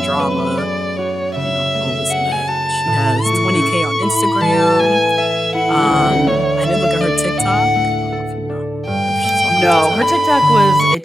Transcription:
Already playing: harp F#2 B3 C#4 F#4, violin E5
0.20 harp A3, violin B4
0.58 harp G#4, violin D5
0.97 harp F#4, violin C#5
1.36 harp C#3, violin E5
1.75 harp A3
2.10 harp G#4, violin F#5
2.32 violin G#5
2.48 harp F#4, violin A5
2.87 harp A2
3.25 harp A3, violin C#6
3.62 harp A4
4.02 harp E4, violin B5
4.40 harp E3, violin A5
4.79 harp A3, violin G#5
5.18 harp A4, violin E5
5.54 harp E4, violin F#5
5.90 harp D2
6.27 harp A3, violin C#5
6.63 harp A4, violin E5
7.00 harp D4, violin D5
7.38 harp A2, violin F#5
7.76 harp A3
8.12 harp A4
8.49 harp D4
8.87 harp G2, violin G5
9.24 harp A3
9.63 harp A4
10.02 harp D4, violin B5
10.41 harp D3
10.79 harp A3, violin C#6

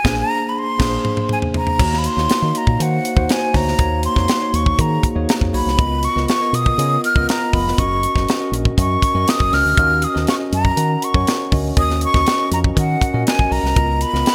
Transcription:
Already playing: flute G#5
0.04 fingered electric bass A#1, tine electric piano A#3 D4 G#4 C5, kick, snare, crash
0.20 flute A#5
0.49 flute B5
0.59 flute C6
0.78 fingered electric bass A#1, tine electric piano A#3 D4 G#4 C5, kick, snare, crash
1.05 mid tom
1.17 mid tom
1.29 flute G#5, mid tom
1.42 floor tom
1.54 flute A#5, floor tom
1.67 floor tom
1.78 fingered electric bass D#2, tine electric piano A#3 D#4 F#4 C#5, kick, crash
1.93 snare
1.98 flute B5
2.04 flute C6, closed hi-hat
2.16 fingered electric bass D#2, tine electric piano A#3 D#4 F#4 C#5, snare
2.29 muted fingered electric bass stroke, snare, closed hi-hat
2.42 fingered electric bass D#3, tine electric piano A#3 D#4 F#4 D#5
2.55 flute A#5, closed hi-hat
2.67 fingered electric bass A#2, kick
2.79 fingered electric bass D#3, tine electric piano A#3 D#4 F#4 C5, flute F#5, closed hi-hat
3.05 closed hi-hat
3.16 fingered electric bass D#2, tine electric piano A#3 D#4 F#4 C5, kick
3.29 flute G#5, snare, closed hi-hat
3.53 fingered electric bass D2, tine electric piano A#3 D#4 F#4 C#5, flute A#5, kick, snare, open hi-hat
3.68 snare
3.78 fingered electric bass D#2, tine electric piano A#3 D#4 F#4 C#5, kick, closed hi-hat
4.03 flute C6, closed hi-hat
4.16 fingered electric bass F2, tine electric piano A#3 D#4 F#4 C#5, kick, snare
4.28 snare, closed hi-hat
4.41 tine electric piano A#3 D#4 F#4 C#5
4.53 fingered electric bass D#2, flute C#6, closed hi-hat
4.66 kick
4.78 fingered electric bass D#3, tine electric piano A#3 D#4 F#4 G#4, flute A#5, kick, closed hi-hat
5.03 kick, closed hi-hat
5.15 fingered electric bass D#2, tine electric piano A#3 D#4 F#4 C#5
5.29 flute A#5, snare, closed hi-hat
5.41 fingered electric bass F2, kick
5.53 fingered electric bass B1, tine electric piano A#3 D#4 F#4 C#5, flute B5, open hi-hat
5.66 fingered electric bass C2, snare
5.78 fingered electric bass C#2, tine electric piano B3 F4 A#4 D#5, kick, closed hi-hat
6.03 flute C#6, closed hi-hat
6.15 fingered electric bass C#2, tine electric piano B3 F4 A#4 D#5, snare
6.28 flute C#6, snare, closed hi-hat
6.40 tine electric piano B3 F4 A#4 D#5
6.53 fingered electric bass B2, flute D#6, closed hi-hat
6.66 kick
6.77 fingered electric bass C#3, tine electric piano B3 F4 A#4 D#5, closed hi-hat
7.04 flute F6, closed hi-hat
7.15 fingered electric bass C#2, tine electric piano B3 F4 A#4 D#5, kick
7.29 flute A#5, snare, closed hi-hat
7.53 fingered electric bass F1, tine electric piano B3 F4 A#4 D#5, flute B5, kick, open hi-hat
7.68 snare
7.77 fingered electric bass F#1, tine electric piano C#4 F#4 A#4 D#5, flute C#6, kick, closed hi-hat
8.03 closed hi-hat
8.15 fingered electric bass F#1, tine electric piano C#4 F#4 A#4 D#5, kick, snare
8.29 snare, closed hi-hat
8.39 tine electric piano C#4 F#4 A#4 D#5
8.52 fingered electric bass A#1, closed hi-hat
8.65 kick
8.77 fingered electric bass F#2, tine electric piano C#4 F#4 A#4 D#5, flute C#6, kick, closed hi-hat
9.02 kick, closed hi-hat
9.14 fingered electric bass F#2, tine electric piano C#4 F#4 A#4 D#5
9.28 flute D#6, snare, closed hi-hat
9.40 fingered electric bass F#1, kick
9.52 fingered electric bass C#2, tine electric piano C#4 F#4 A#4 D#5, flute F6, snare, open hi-hat
9.65 fingered electric bass D2
9.77 fingered electric bass D#2, tine electric piano C#4 F#4 A#4 D#5, kick, closed hi-hat
10.02 flute D#6, closed hi-hat
10.14 fingered electric bass D#2, tine electric piano C#4 F#4 A#4 D#5, snare
10.27 flute C#6, snare, closed hi-hat
10.39 tine electric piano C#4 F#4 A#4 D#5
10.52 fingered electric bass F#2, flute A#5, closed hi-hat
10.65 kick
10.76 fingered electric bass D#3, tine electric piano C#4 F#4 A#4 F#5, closed hi-hat
11.02 flute C#6, closed hi-hat
11.14 fingered electric bass F#2, tine electric piano C#4 F#4 A#4 C#5, kick
11.27 snare, closed hi-hat
11.51 fingered electric bass D2, tine electric piano C#4 F#4 A#4 D#5, kick, open hi-hat
11.77 fingered electric bass D#2, tine electric piano C#4 F#4 A#4 D#5, flute D#6, kick, closed hi-hat
11.90 snare
12.01 flute C#6, closed hi-hat
12.13 fingered electric bass D#2, tine electric piano C#4 F#4 A#4 D#5, kick, snare
12.27 snare, closed hi-hat
12.38 tine electric piano C#4 F#4 A#4 D#5
12.51 fingered electric bass F2, flute A#5, closed hi-hat
12.64 kick
12.75 fingered electric bass D#3, tine electric piano C#4 F#4 A#4 D#5, flute F#5, kick, closed hi-hat
13.01 kick, closed hi-hat
13.13 fingered electric bass A#2, tine electric piano C#4 F#4 A#4 D#5
13.27 flute G#5, snare, closed hi-hat
13.39 fingered electric bass A#1, kick
13.50 fingered electric bass B1, tine electric piano C#4 F#4 A#4 D#5, flute A#5, open hi-hat
13.63 fingered electric bass C2, snare
13.75 fingered electric bass C#2, tine electric piano B3 F4 A#4 D#5, kick, closed hi-hat
14.01 flute B5, closed hi-hat
14.13 fingered electric bass C#2, tine electric piano B3 F4 A#4 D#5, snare
14.26 snare, closed hi-hat

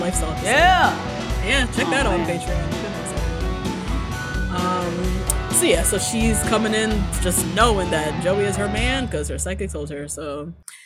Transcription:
Already playing: picked electric bass B1, lead electric guitar F#5
0.13 picked electric bass E2, overdriven electric guitar E3 B3 E4, kick, closed hi-hat
0.35 picked electric bass B1, overdriven electric guitar B2 F#3 B3, closed hi-hat
0.60 picked electric bass B1, overdriven electric guitar B2 F#3, kick, closed hi-hat
0.81 picked electric bass F#2, overdriven electric guitar F#3 C#4 F#4, lead electric guitar B4 E5, snare, closed hi-hat
0.95 lead electric guitar D4 B4
1.05 picked electric bass B1, overdriven electric guitar B2 F#3 B3, lead electric guitar F#4 D5, snare
1.19 lead electric guitar G4 E5, snare
1.29 picked electric bass B1, overdriven electric guitar B2 F#3 B3, kick, closed hi-hat
1.53 kick, closed hi-hat
1.75 picked electric bass B2, overdriven electric guitar B3 F#4 B4, snare, closed hi-hat
1.99 picked electric bass B1, overdriven electric guitar B2 F#3 B3, lead electric guitar C#5 A5, kick, closed hi-hat
2.24 lead electric guitar B4 F#5, muted picked electric bass stroke, muted overdriven electric guitar stroke, closed hi-hat
2.47 picked electric bass D2, overdriven electric guitar D3 A3 D4, lead electric guitar F#4 D5, kick, closed hi-hat
2.70 picked electric bass B1, overdriven electric guitar B2 F#3 B3, lead electric guitar B4 E5, snare, closed hi-hat
2.94 lead electric guitar F#4 D5, closed hi-hat
3.17 picked electric bass E2, overdriven electric guitar E3 B3 E4, lead electric guitar D4 B4, kick, closed hi-hat
3.40 picked electric bass F#2, overdriven electric guitar F#3 C#4 F#4, lead electric guitar A3 F#4, kick, closed hi-hat
3.63 picked electric bass B1, overdriven electric guitar B2 F#3, lead electric guitar D4 A4, snare, closed hi-hat
3.86 picked electric bass E2, overdriven electric guitar E3 B3 E4, lead electric guitar A3, kick, closed hi-hat
3.92 lead electric guitar F#4
4.10 picked electric bass B1, overdriven electric guitar B2 F#3 B3, lead electric guitar D4, closed hi-hat
4.15 lead electric guitar B4
4.34 picked electric bass B1, overdriven electric guitar B2 F#3, kick, closed hi-hat
4.57 picked electric bass F#2, overdriven electric guitar F#3 C#4 F#4, snare, closed hi-hat
4.79 picked electric bass B1, overdriven electric guitar B2 F#3 B3, closed hi-hat
5.03 picked electric bass B1, overdriven electric guitar B2 F#3 B3, kick, closed hi-hat
5.27 lead electric guitar G4 B4 E5, kick, closed hi-hat
5.50 picked electric bass B2, overdriven electric guitar B3 F#4 B4, lead electric guitar B4 E5, snare, closed hi-hat
5.73 picked electric bass B1, overdriven electric guitar B2 F#3 B3, lead electric guitar G4 B4 E5, kick, closed hi-hat
5.97 lead electric guitar B4 D5 F#5, muted overdriven electric guitar stroke, muted picked electric bass stroke, closed hi-hat
6.20 picked electric bass D2, overdriven electric guitar D3 A3 D4, lead electric guitar A4 D5 F#5, kick, closed hi-hat
6.43 picked electric bass B1, overdriven electric guitar B2 F#3 B3, lead electric guitar B4 D5 F#5, snare, closed hi-hat
6.67 lead electric guitar A4 F#5, closed hi-hat
6.90 picked electric bass E2, overdriven electric guitar E3 B3 E4, kick, closed hi-hat
7.14 picked electric bass F#2, overdriven electric guitar F#3 C#4 F#4, kick, closed hi-hat
7.37 picked electric bass B1, overdriven electric guitar B2 F#3, snare, closed hi-hat
7.60 picked electric bass D2, overdriven electric guitar D3 A3, lead electric guitar D5, kick, closed hi-hat
7.64 overdriven electric guitar D4, lead electric guitar A5
7.84 snare
8.06 picked electric bass B1, overdriven electric guitar B2 F#3 B3, high tom
8.14 lead electric guitar C5
8.18 lead electric guitar G5, high tom
8.29 picked electric bass F#2, overdriven electric guitar F#3 C#4 F#4, lead electric guitar C#5 F#5, mid tom
8.54 lead electric guitar A4 F#5, floor tom
8.66 floor tom
8.77 picked electric bass B1, overdriven electric guitar B2 F#3 B3, lead electric guitar B3 F#5, kick, crash

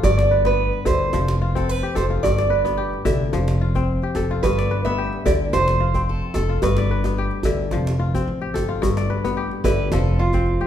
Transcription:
Already playing: kora C4 F4 G4 A4
0.03 upright bass G1, kora G2, steel-string acoustic guitar D5, djembe bass
0.18 kora D5, djembe slap
0.31 kora B4
0.45 kora B3, steel-string acoustic guitar B4, djembe tone
0.73 djembe slap
0.85 upright bass D2, kora D3 E5, steel-string acoustic guitar C5, djembe bass
1.13 upright bass F1, kora F3, djembe slap, djembe tone
1.28 djembe slap
1.42 kora F4
1.55 kora C4, steel-string acoustic guitar A4, djembe slap, djembe bass
1.68 steel-string acoustic guitar B4, djembe slap
1.83 kora G4, djembe slap
1.95 upright bass F1, kora A4, steel-string acoustic guitar C5, djembe tone
2.10 kora F4
2.23 upright bass G1, kora G2, steel-string acoustic guitar D5, djembe bass
2.38 kora D5, djembe slap
2.50 kora B4
2.65 kora B3, djembe tone
2.77 kora G4
2.93 djembe slap
3.05 upright bass C2, kora D3 E5, djembe bass
3.33 upright bass F1, kora F3, djembe slap, djembe tone
3.48 djembe slap
3.61 kora F4
3.75 kora C4, djembe slap, djembe bass
3.88 djembe slap
4.02 kora G4, djembe slap
4.15 upright bass F1, kora A4, djembe tone
4.31 kora F4
4.43 upright bass G1, kora G2, steel-string acoustic guitar B4, djembe bass
4.58 kora D5, djembe slap
4.71 kora B4
4.85 kora B3, steel-string acoustic guitar E5, djembe tone
4.98 kora G4
5.13 djembe slap
5.25 upright bass D2, kora D3 E5, steel-string acoustic guitar D5, djembe bass
5.53 upright bass F1, kora F3, steel-string acoustic guitar C5, djembe slap, djembe tone
5.68 djembe slap
5.80 kora F4
5.94 kora C4, djembe slap, djembe bass
6.08 steel-string acoustic guitar A4, djembe slap
6.22 djembe slap
6.34 upright bass F1, kora A4, steel-string acoustic guitar A4, djembe tone
6.49 kora F4
6.62 upright bass G1, kora G2, steel-string acoustic guitar B4, djembe bass
6.77 kora D5, djembe slap
6.91 kora B4
7.04 kora B3, djembe tone
7.17 kora G4, djembe slap
7.31 djembe slap
7.43 upright bass D2, kora D3 E5, djembe bass
7.71 upright bass F1, kora F3, djembe slap, djembe tone
7.87 djembe slap
7.99 kora F4, djembe slap
8.14 kora C4, djembe bass
8.27 upright bass A1
8.42 kora G4
8.54 upright bass G1, kora A4, djembe tone
8.69 kora F4
8.82 upright bass G1, kora G2, djembe bass
8.97 kora D5, djembe slap
9.10 kora B4
9.24 kora B3, djembe tone
9.37 kora G4
9.51 djembe slap
9.64 upright bass G1, kora D3 E5, steel-string acoustic guitar B4, djembe bass
9.92 upright bass F1, kora F3, steel-string acoustic guitar A4, djembe slap, djembe tone
10.19 steel-string acoustic guitar F4, kora F4
10.33 kora C4, djembe slap, djembe bass
10.46 djembe slap
10.60 kora G4, djembe slap

